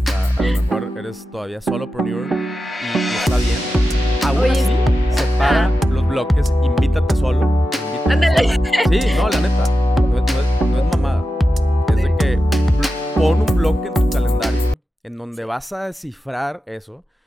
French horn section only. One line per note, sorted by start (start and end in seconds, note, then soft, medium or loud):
3.27 5.80 B3 medium
5.82 7.08 E3 medium
5.82 7.08 E4 medium
5.82 7.08 G4 medium
5.82 7.08 B4 medium
7.10 8.36 D3 medium
7.10 10.89 D4 medium
7.10 10.89 F#4 medium
7.10 8.36 A4 medium
8.37 10.90 B3 medium
10.93 12.19 E3 medium
10.93 12.19 E4 medium
10.93 12.19 G4 medium
10.93 12.19 B4 medium
12.20 13.47 D3 medium
12.20 14.74 D4 medium
12.20 14.74 F#4 medium
12.20 13.47 A4 medium
13.48 14.74 B3 medium